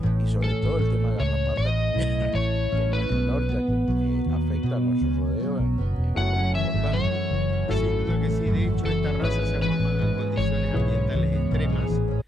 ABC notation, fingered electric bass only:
X:1
M:4/4
L:1/16
Q:1/4=78
K:F#dor
V:1 name="Fingered electric bass" clef=bass
A,,,3 G,,, A,,,2 C,,2 A,,,2 B,,,2 A,,,2 A,,,2 | B,,,3 A,,, B,,,2 D,,2 B,,2 C,,2 z B,,, F,,, E,,, | F,,,3 G,,,2 z F,,,2 G,,,2 A,,,2 G,,,2 F,,,2 | G,,,3 A,,,2 z G,,,2 B,,,2 C,,2 B,,,2 A,,,2 |]